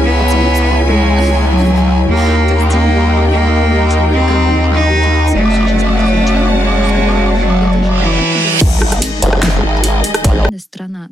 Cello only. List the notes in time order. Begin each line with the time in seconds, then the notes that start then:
0.04 B3
0.86 G#3
1.47 F#3
2.08 A#3
2.69 A#3
3.31 A#3
4.12 C4
4.73 D#4
5.35 A3
5.96 A3
6.57 G#3
7.39 F#3
8.00 E3